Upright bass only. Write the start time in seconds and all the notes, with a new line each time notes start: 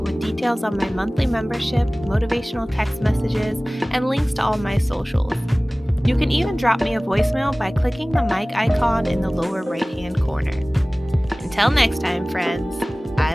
Already playing: D#2
1.18 D2
2.69 C2
3.06 A#1
4.18 A1
4.93 F1
5.31 A#1
5.68 C#2
6.05 C2
7.17 A#1
8.68 F1
10.17 C2
11.68 D#2
13.18 D2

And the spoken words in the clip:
with details on my monthly membership, motivational text messages, and links to all my socials. You can even drop me a voicemail by clicking the mic icon in the lower right hand corner. Until next time, friends, I